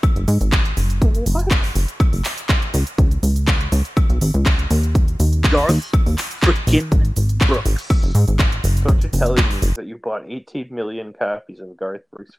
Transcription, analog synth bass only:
0, 0, Header, 1, 2, 480
1, 0, Start_track
1, 0, Tempo, 491803
1, 993, Time_signature, 4, 2, 24, 8
1, 9525, End_track
2, 0, Start_track
2, 0, Title_t, "Analog synth bass"
2, 0, Program_c, 0, 38
2, 158, Note_on_c, 0, 30, 100
2, 248, Note_off_c, 0, 30, 0
2, 272, Note_on_c, 0, 44, 106
2, 372, Note_off_c, 0, 44, 0
2, 398, Note_on_c, 0, 32, 95
2, 714, Note_off_c, 0, 32, 0
2, 752, Note_on_c, 0, 30, 91
2, 1194, Note_off_c, 0, 30, 0
2, 1233, Note_on_c, 0, 30, 81
2, 1674, Note_off_c, 0, 30, 0
2, 1713, Note_on_c, 0, 30, 95
2, 1812, Note_off_c, 0, 30, 0
2, 2078, Note_on_c, 0, 30, 87
2, 2168, Note_off_c, 0, 30, 0
2, 2673, Note_on_c, 0, 37, 100
2, 2772, Note_off_c, 0, 37, 0
2, 2913, Note_on_c, 0, 37, 102
2, 3104, Note_off_c, 0, 37, 0
2, 3152, Note_on_c, 0, 37, 81
2, 3594, Note_off_c, 0, 37, 0
2, 3633, Note_on_c, 0, 37, 101
2, 3732, Note_off_c, 0, 37, 0
2, 3999, Note_on_c, 0, 35, 106
2, 4088, Note_off_c, 0, 35, 0
2, 4113, Note_on_c, 0, 32, 107
2, 4212, Note_off_c, 0, 32, 0
2, 4239, Note_on_c, 0, 37, 94
2, 4554, Note_off_c, 0, 37, 0
2, 4593, Note_on_c, 0, 39, 92
2, 5034, Note_off_c, 0, 39, 0
2, 5073, Note_on_c, 0, 39, 80
2, 5514, Note_off_c, 0, 39, 0
2, 5553, Note_on_c, 0, 39, 98
2, 5652, Note_off_c, 0, 39, 0
2, 5918, Note_on_c, 0, 39, 85
2, 6008, Note_off_c, 0, 39, 0
2, 6513, Note_on_c, 0, 34, 103
2, 6612, Note_off_c, 0, 34, 0
2, 6752, Note_on_c, 0, 32, 106
2, 6944, Note_off_c, 0, 32, 0
2, 6993, Note_on_c, 0, 32, 83
2, 7434, Note_off_c, 0, 32, 0
2, 7472, Note_on_c, 0, 32, 99
2, 7572, Note_off_c, 0, 32, 0
2, 7838, Note_on_c, 0, 30, 101
2, 7928, Note_off_c, 0, 30, 0
2, 7953, Note_on_c, 0, 44, 106
2, 8052, Note_off_c, 0, 44, 0
2, 8078, Note_on_c, 0, 32, 97
2, 8394, Note_off_c, 0, 32, 0
2, 8433, Note_on_c, 0, 30, 96
2, 8874, Note_off_c, 0, 30, 0
2, 8913, Note_on_c, 0, 30, 82
2, 9354, Note_off_c, 0, 30, 0
2, 9393, Note_on_c, 0, 30, 99
2, 9492, Note_off_c, 0, 30, 0
2, 9525, End_track
0, 0, End_of_file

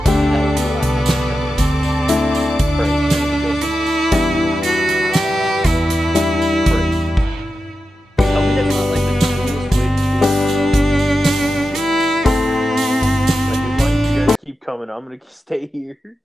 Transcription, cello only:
0, 0, Header, 1, 2, 480
1, 0, Start_track
1, 0, Tempo, 1016949
1, 27, Time_signature, 4, 2, 24, 8
1, 6775, End_track
2, 0, Start_track
2, 0, Title_t, "Cello"
2, 0, Program_c, 0, 42
2, 27, Note_on_c, 0, 62, 83
2, 267, Note_on_c, 0, 59, 85
2, 274, Note_off_c, 0, 62, 0
2, 752, Note_on_c, 0, 60, 85
2, 759, Note_off_c, 0, 59, 0
2, 1232, Note_on_c, 0, 62, 93
2, 1240, Note_off_c, 0, 60, 0
2, 1710, Note_on_c, 0, 64, 101
2, 1717, Note_off_c, 0, 62, 0
2, 2189, Note_off_c, 0, 64, 0
2, 2195, Note_on_c, 0, 66, 94
2, 2434, Note_on_c, 0, 67, 96
2, 2441, Note_off_c, 0, 66, 0
2, 2674, Note_on_c, 0, 64, 88
2, 2681, Note_off_c, 0, 67, 0
2, 3630, Note_off_c, 0, 64, 0
2, 3867, Note_on_c, 0, 62, 96
2, 4114, Note_on_c, 0, 59, 89
2, 4121, Note_off_c, 0, 62, 0
2, 4587, Note_off_c, 0, 59, 0
2, 4590, Note_on_c, 0, 60, 87
2, 4832, Note_on_c, 0, 62, 110
2, 4839, Note_off_c, 0, 60, 0
2, 5555, Note_on_c, 0, 64, 118
2, 5562, Note_off_c, 0, 62, 0
2, 5792, Note_on_c, 0, 60, 106
2, 5799, Note_off_c, 0, 64, 0
2, 6513, Note_on_c, 0, 62, 96
2, 6521, Note_off_c, 0, 60, 0
2, 6758, Note_on_c, 0, 64, 104
2, 6765, Note_off_c, 0, 62, 0
2, 6775, Note_off_c, 0, 64, 0
2, 6775, End_track
0, 0, End_of_file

